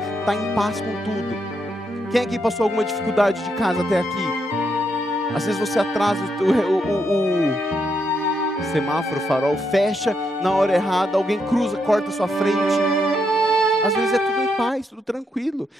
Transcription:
X:1
M:3/4
L:1/16
Q:1/4=76
K:Gm
V:1 name="Violin"
e4 d6 z2 | f6 a2 c'4 | b4 g6 z2 | e4 b4 g4 |
^f8- f2 z2 | d4 a4 g4 |]
V:2 name="Violin"
G12 | z2 A4 A4 A2 | B2 B4 B4 B2 | z2 G4 G2 A2 A2 |
z2 A2 A2 B2 c2 d2 | d4 a4 g4 |]
V:3 name="Viola"
D, G, B, G, D, G, B, G, D, G, B, G, | z2 C4 C4 C2 | D2 D4 D4 D2 | z2 E4 E2 ^C2 C2 |
z2 D4 D4 D2 | G,4 z8 |]
V:4 name="Cello" clef=bass
G,,12 | F,,4 F,,4 F,,4 | B,,4 B,,4 B,,4 | E,,4 E,,4 =E,,4 |
D,,4 D,,4 D,,4 | D4 A4 G4 |]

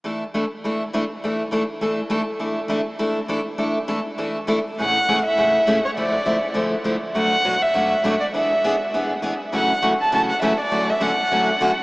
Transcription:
X:1
M:4/4
L:1/8
Q:"Swing" 1/4=202
K:Emix
V:1 name="Violin"
z8 | z8 | z8 | z8 |
f3 e4 c | d4 z4 | f3 e4 d | e4 z4 |
f2 z a a f e d- | d e f4- f z |]
V:2 name="Steel-string acoustic guitar"
[E,A,DEA] z [E,A,DEA] z [E,A,DEA] z [E,A,DEA] z | [E,A,DEA] z [E,A,DEA] z [E,A,DEA] z [E,A,DEA] z | [E,A,DEA] z [E,A,DEA] z [E,A,DEA] z [E,A,DEA] z | [E,A,DEA] z [E,A,DEA] z [E,A,DEA] z [E,A,DEA] z |
[A,,C,E,A,CG] z [A,,C,E,A,CG] z [A,,C,E,A,CG] z [A,,C,E,A,CG] z | [D,=F,A,E] z [D,F,A,E] z [D,F,A,E] z [D,F,A,E] z | [B,,F,A,DF] z [B,,F,A,DF] z [B,,F,A,DF] z [B,,F,A,DF] z | [E,B,DG] z [E,B,DG] z [E,B,DG] z [E,B,DG] z |
[F,,C,E,A,CF] z [F,,C,E,A,CF] z [F,,C,E,A,CF] z [F,,C,E,A,CF] z | [D,F,A,CF] z [D,F,A,CF] z [D,F,A,CF] z [D,F,A,CF] z |]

